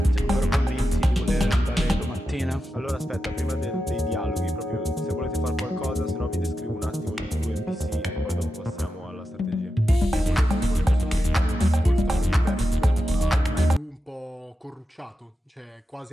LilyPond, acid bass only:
\new Staff \with { instrumentName = "Acid bass" } { \clef bass \time 4/4 \key c \phrygian \tempo 4 = 122 ees,16 ges,16 des,16 f,16 ees,16 r16 bes,16 ees,16 ees16 ges,16 ees16 aes,16 ees,16 des,16 ees16 ees,16 | ees,16 ges,16 des,16 f,16 ees,16 r16 bes,16 ees,16 ees16 ges,16 ees,,16 ees,8 bes,16 ges16 ees,16 | ees,16 ges,16 des,16 f,16 ees,16 r16 bes,16 ees,16 ees16 ges,16 ees,,16 ees,8 bes,16 ges16 ees,16 | ees,16 ges,16 des,16 f,16 ees,16 r16 bes,16 ees,16 ees16 ges,16 ees,,16 ees,8 bes,16 ges16 ees,16 |
ees,16 ges,16 des,16 f,16 ees,16 r16 bes,16 ees,16 r2 | ees,16 ges,16 des,16 f,16 ees,16 r16 bes,16 ees,16 ees16 ges,16 ees,,16 ees,8 bes,16 ges16 ees,16 | ees,16 ges,16 des,16 f,16 ees,16 r16 bes,16 ees,16 ees16 ges,16 ees,,16 ees,8 bes,16 ges16 ees,16 | }